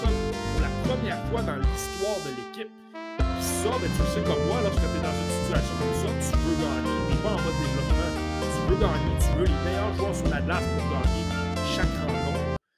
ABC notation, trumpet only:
X:1
M:6/8
L:1/8
Q:3/8=76
K:F
V:1 name="Trumpet"
F F2 D2 z | G4 z E | F2 c2 d2 | c A2 F2 C |
_E2 B2 c2 | B G2 _E2 F | G2 z2 e G | A2 e2 f G |]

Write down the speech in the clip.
pour la première fois dans l'histoire de l'équipe. Puis ça, ben, tu le sais comme moi, lorsque tu es dans une situation comme ça, tu veux gagner. Tu n'es pas en mode développement. Tu veux gagner, tu veux les meilleurs joueurs sur la glace pour gagner chaque rencontre.